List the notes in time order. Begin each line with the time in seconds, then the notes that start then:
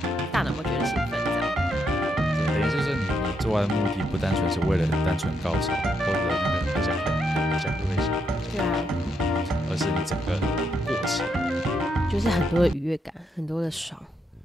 Already playing: F2
0.03 C4 F4 A4, bombo rim, high conga, high timbale, short guiro
0.18 low conga, high timbale, short guiro
0.33 C2, high conga, high timbale, long guiro
0.49 D#2, low conga, high timbale
0.65 D2 C4 F4 A4, bombo low, bombo rim, low conga, short guiro
0.80 C2 G5, low conga, low timbale, short guiro
0.96 A#1 F5, bombo low, bombo rim, long guiro
1.11 D5, high conga
1.26 D4 F4 A#4, bombo rim, high conga, short guiro
1.41 D#5, bombo rim, short guiro
1.56 F2 F5, bombo rim, high conga, low conga, long guiro
1.71 D2 C5, high conga
1.87 F2 D4 F4 G4 D5, bombo low, bombo rim, high conga, low conga, short guiro
2.02 bombo rim, high conga, short guiro
2.17 D#2 D#5, bombo low, bombo rim, low conga, long guiro
2.33 D5, high conga
2.47 D#4 G4 A#4 C5, bombo rim, high conga, short guiro
2.63 A#4, bombo rim, short guiro
2.78 A#1, bombo rim, high conga, low conga, long guiro
2.94 G2, high conga
3.09 A#1 D#4 G4 C5, bombo low, bombo rim, high conga, low conga, short guiro
3.24 bombo rim, high conga, short guiro
3.39 A#1, bombo low, bombo rim, long guiro
3.55 high conga
3.70 D4 F4 A#4, bombo rim, high conga, short guiro
3.85 bombo rim, short guiro
4.00 F2, bombo rim, high conga, low conga, long guiro
4.16 D2, high conga
4.31 F2 D4 F4 A#4, bombo low, bombo rim, high conga, short guiro
4.46 bombo rim, short guiro
4.62 D#2, bombo low, bombo rim, long guiro
4.78 high conga
4.92 D#4 G4 A#4, bombo rim, high conga, short guiro
5.08 bombo rim, short guiro
5.23 A#1, bombo rim, high conga, low conga, long guiro
5.39 G2
5.53 A#1 D#4 G4 A#4, bombo low, bombo rim, high conga, low conga, short guiro
5.69 G5, bombo rim, high conga, short guiro
5.84 A#1 F5, bombo low, bombo rim, cowbell, low conga, long guiro
6.00 D5, high conga
6.14 D4 F4 A#4, bombo rim, high conga, short guiro
6.30 D#5, bombo rim, short guiro
6.45 F2, bombo rim, cowbell, high conga, low conga, long guiro
6.61 D2, high conga
6.66 C5
6.75 F2 D4 F4 A4 D5, bombo low, bombo rim, high conga, low timbale, short guiro
6.90 bombo rim, short guiro
6.97 D#5
7.06 D#2, bombo low, bombo rim, cowbell, long guiro
7.21 G5, high conga
7.36 D#4 G4 A#4, bombo rim, high conga, short guiro
7.51 bombo rim, short guiro
7.67 A#1, bombo rim, cowbell, high conga, low conga, long guiro
7.83 G2
7.97 A#1 D#4 G4 A#4, bombo low, bombo rim, high conga, low conga, low timbale, short guiro
8.13 bombo rim, short guiro
8.28 A#1, bombo low, bombo rim, cowbell, long guiro
8.43 high conga
8.59 D4 F4 A#4, bombo rim, high conga, short guiro
8.74 bombo rim, short guiro
8.89 F2, bombo rim, cowbell, high conga, low conga, long guiro
9.05 D2
9.19 F2 D4 F4 A#4, bombo low, bombo rim, high conga, short guiro
9.35 bombo rim, high conga, short guiro
9.50 D#2, bombo low, bombo rim, cowbell, long guiro
9.66 high conga
9.80 D#4 G4 A#4, bombo rim, high conga, short guiro
9.96 bombo rim, short guiro
10.11 A#1, bombo rim, cowbell, high conga, low conga, long guiro
10.27 G2, high timbale
10.42 A#1 D#4 G4 A#4, bombo low, bombo rim, high conga, low conga, high timbale, short guiro
10.58 bombo rim, low timbale, short guiro
10.73 A#1, bombo low, bombo rim, low conga, long guiro
10.87 D5, high conga
11.03 D4 F4 A#4 F5, bombo rim, high conga, short guiro
11.19 C5, bombo rim, short guiro
11.34 F2 F5, bombo rim, high conga, low conga, long guiro
11.49 C5
11.65 D2 D4 F4 G4 C5, bombo low, bombo rim, high conga, low conga, short guiro
11.80 D#4, bombo rim, high conga, short guiro
11.95 F1, bombo low, bombo rim, low conga, long guiro
12.10 high conga
12.25 C4 F4 A4, bombo rim, high conga, short guiro
12.41 bombo rim, short guiro
12.56 C2, bombo rim, high conga, low conga, long guiro